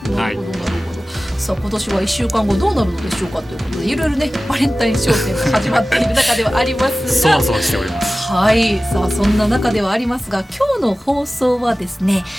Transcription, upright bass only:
X:1
M:4/4
L:1/8
Q:"Swing 16ths" 1/4=98
K:Am
V:1 name="Upright bass" clef=bass
A,,,2 E,,2 C,,2 ^C,,2 | D,,2 A,,,2 ^C,,2 ^G,,,2 | A,,,2 C,,2 D,,2 E,,2 | D,,2 C,,2 ^C,,2 B,,,2 |]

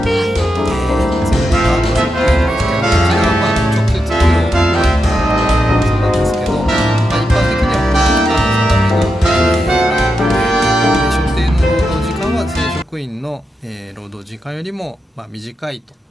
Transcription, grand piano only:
X:1
M:4/4
L:1/8
Q:"Swing" 1/4=187
K:F
V:1 name="Grand piano"
z3 [G,B,DEA] z [G,B,DEc]3 | [F,A,CFG]4- [F,A,CFG] z3 | z3 [F,A,^CEG] z4 | z8 |
z3 [_A,CD_E_G] z [A,CEG]3 | [G,B,DFB]4- [G,B,DFB] z3 | z2 [G,B,DEA] z4 [F,A,CEG] | z2 [F,A,CEG] z4 [G,B,DFA] |
z3 [G,B,DEA] z4 | [_G,=B,_E=E_A] [=G,CEF=A]2 z4 z |]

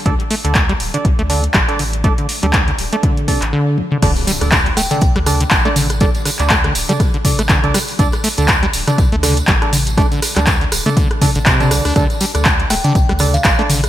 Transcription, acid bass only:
X:1
M:4/4
L:1/16
Q:"Swing 16ths" 1/4=121
K:Cdor
V:1 name="Acid bass" clef=bass
D, z A, D, z G, z D, z A, D, z G, z D, z | A, D, z G, z D, z A, D,2 C, z D,2 D,, D, | D, z G, z D, z A, D, z G, z D, z A, D, z | G, z D, z A, D, z G, z D, z A, D, z G, z |
D, z A, D, z G, z D, z A, D, z G, z D, z | A, D, z G, z D, z A, D, z D, D, C,2 D, D | D, z G, z D, z A, D, z G, z D, z A, D, z |]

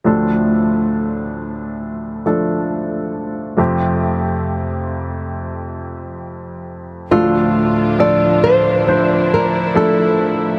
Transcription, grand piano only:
X:1
M:4/4
L:1/8
Q:1/4=68
K:Dm
V:1 name="Grand piano"
[F,A,DA]4- [F,A,DA] [F,A,DA]3 | [F,A,CG]8 | [F,A,DA]2 [F,A,DA]2 [F,Dc]2 [F,A,DA]2 |]
V:2 name="Grand piano" clef=bass
[D,,A,,]8 | [F,,C,]8 | [D,,A,,]8 |]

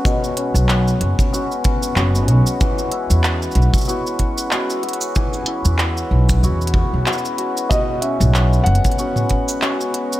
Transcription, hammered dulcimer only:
X:1
M:4/4
L:1/8
Q:"Swing 16ths" 1/4=94
K:E
V:1 name="Hammered dulcimer"
[B,,B,CF] C3 [B,CF]2 [B,CF] F | E, E3 [B,EF]2 [B,EF] F | E, E3 [B,EF]2 [B,EF] F | B,, C3 [B,CF]2 [B,CF] F |]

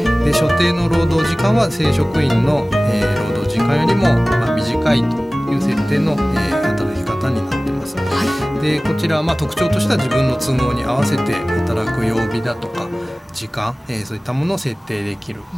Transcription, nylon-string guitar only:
X:1
M:6/8
L:1/8
Q:3/8=137
K:Ebm
V:1 name="Nylon-string guitar"
B, [FB=d] [FBd] F, [FBd] [FBd] | F, [FAc] [FAc] F, [FAc] [FAc] | G, [EGB] [EGB] G, [EGB] [EGB] | A, [GAc] [GAc] E, [GAc] [GAc] |
B, [EAB] [EAB] B, [AB=d] [ABd] | E, [EGB] [EGB] B, [EGB] [EGB] | [K:Db] D, [DFA] [DFA] A, [DFA] [DFA] | D, [DFA] [DFA] A, [DFA] [DFA] |
G, [DGA] [DGA] D, [DGA] [DGA] | G, [DGA] [DGA] D, [DGA] [DGA] | A, [EAc] [EAc] E, [EAc] [EAc] | A, [EAc] [EAc] E, [EAc] [EAc] |
D, [DFA] [DFA] A, [DFA] [DFA] | F, [EF=A] [EFA] C, [EFAf] [EFAc] | [K:Bbm] B, [FBd] [FBd] F, [FBd] [FBd] |]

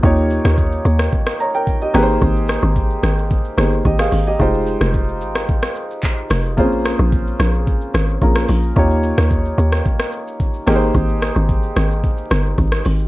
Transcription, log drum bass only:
X:1
M:4/4
L:1/16
Q:1/4=110
K:Ab
V:1 name="Log drum bass" clef=bass
E,,3 E,,3 E,,2 z6 A,,,2 | A,,,3 A,,,3 A,,,3 z G,,,2 A,,,2 A,,,2 | F,,,3 F,,,3 A,,,2 z6 F,,,2 | B,,,3 B,,,3 B,,,3 z A,,,2 B,,,2 B,,,2 |
E,,3 E,,3 E,,2 z6 A,,,2 | A,,,3 A,,,3 A,,,3 z G,,,2 A,,,2 A,,,2 |]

